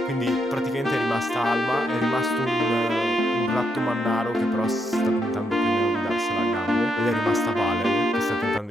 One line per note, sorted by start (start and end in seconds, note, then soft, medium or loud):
0.00 0.23 C4 medium
0.00 0.23 F4 medium
0.00 0.23 A#4 loud
0.00 0.27 F5 loud
0.27 0.52 C4 loud
0.27 0.52 F4 loud
0.27 0.52 A#4 loud
0.56 0.81 C4 medium
0.56 0.81 F4 medium
0.56 0.81 A#4 loud
0.85 1.10 A#3 loud
0.85 1.10 D#4 medium
0.85 1.10 G4 loud
0.85 1.26 G4 loud
1.14 1.39 A#3 medium
1.14 1.39 D#4 medium
1.14 1.39 G4 medium
1.29 1.43 F4 medium
1.43 1.68 A#3 medium
1.43 1.68 D#4 medium
1.43 1.84 G4 loud
1.43 1.68 A4 medium
1.72 1.97 A#3 medium
1.72 1.97 D#4 medium
1.72 1.97 A4 medium
1.88 2.01 D#4 medium
2.01 2.26 A#3 loud
2.01 2.26 D#4 medium
2.01 2.43 D#4 loud
2.01 2.26 G4 loud
2.31 2.56 A#3 medium
2.31 2.56 D#4 medium
2.31 2.56 G4 medium
2.46 2.86 F4 loud
2.60 2.85 A#3 loud
2.60 2.85 D#4 medium
2.60 2.85 A4 loud
2.89 3.14 A#3 medium
2.89 3.14 D#4 medium
2.89 3.43 F4 loud
2.89 3.14 G4 medium
3.18 3.43 A3 loud
3.18 3.43 C4 medium
3.18 3.43 F4 loud
3.47 3.72 A3 medium
3.47 3.72 C4 medium
3.47 3.78 D4 medium
3.47 3.72 F4 medium
3.76 4.01 A3 medium
3.76 4.01 C4 medium
3.76 4.35 C4 medium
3.76 4.01 D#4 medium
4.05 4.30 A3 medium
4.05 4.30 C4 medium
4.05 4.30 F4 medium
4.35 4.59 A3 loud
4.35 4.60 C4 medium
4.35 4.59 F4 loud
4.64 4.89 A3 medium
4.64 4.89 C4 medium
4.64 4.89 G4 loud
4.93 5.18 A3 loud
4.93 5.18 C4 loud
4.93 5.18 F4 loud
5.22 5.47 A3 medium
5.22 5.47 C4 medium
5.22 5.47 G4 loud
5.51 5.76 A#3 loud
5.51 5.76 D4 medium
5.51 5.76 F4 loud
5.51 5.96 F4 loud
5.80 6.05 A#3 medium
5.80 6.05 D4 medium
5.80 6.05 F4 medium
5.95 6.09 D#4 medium
6.09 6.34 A#3 medium
6.09 6.34 D4 medium
6.09 6.34 F4 medium
6.09 6.55 F4 loud
6.38 6.63 A#3 medium
6.38 6.63 D4 medium
6.38 6.63 F4 medium
6.53 6.67 D4 medium
6.68 6.93 A#3 loud
6.68 7.08 D4 loud
6.68 6.93 D4 medium
6.68 6.93 F4 loud
6.97 7.22 A#3 medium
6.97 7.22 D4 medium
6.97 7.22 F4 medium
7.11 7.52 D#4 loud
7.26 7.51 A#3 loud
7.26 7.51 D4 medium
7.26 7.51 F4 loud
7.55 7.80 A#3 medium
7.55 7.80 D4 medium
7.55 7.80 F4 medium
7.55 7.82 F4 loud
7.84 8.09 A#3 loud
7.84 8.09 D4 medium
7.84 8.11 F4 loud
7.84 8.09 G4 loud
8.13 8.38 A#3 medium
8.13 8.38 D4 medium
8.13 8.44 G4 loud
8.13 8.38 A#4 medium
8.42 8.58 A#3 medium
8.42 8.58 D4 medium
8.42 8.58 G4 medium
8.42 8.58 A4 loud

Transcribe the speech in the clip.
Quindi praticamente è rimasta Alma, è rimasto un, eh, un ratto mannaro che però sta tentando più o meno di darsela a gambe ed è rimasta Valen che sta tentando